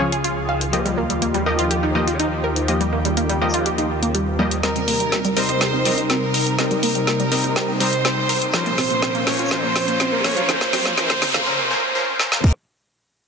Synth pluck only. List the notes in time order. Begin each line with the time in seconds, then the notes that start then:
0.12 G#4
0.24 F4
0.49 F5
0.86 G3
0.98 A#3
1.10 G3
1.22 A#3
1.34 G3
1.46 A#4
1.59 F4
1.71 G4
1.83 D#4
2.07 F4
2.19 D#4
2.44 A#4
2.81 G3
2.93 A#3
3.05 G3
3.17 A#3
3.29 G3
3.41 A#4
3.54 F4
3.66 G4
3.78 D#4
4.03 A#3
4.15 G3
4.39 G3
4.76 G3
4.88 A#3
5.00 G3
5.12 A#3
5.25 G3
5.37 A#4
5.49 D#4
5.61 G4
5.73 C4
5.98 D#4
6.10 C4
6.34 A#4
6.71 G3
6.83 A#3
6.95 G3
7.07 A#3
7.20 G3
7.32 A#4
7.44 D#4
7.56 G4
7.68 C4
7.93 D#4
8.05 C4
8.29 A#4
8.66 A#3
8.78 C4
8.90 A#3
9.02 C4
9.15 A#3
9.27 C5
9.39 F4
9.64 A#3
9.76 C4
9.88 A#3
10.00 C4
10.12 A#3
10.24 C5
10.37 F4
10.61 A#3
10.73 C4
10.86 A#3
11.10 A#3
11.22 C4
11.34 A#3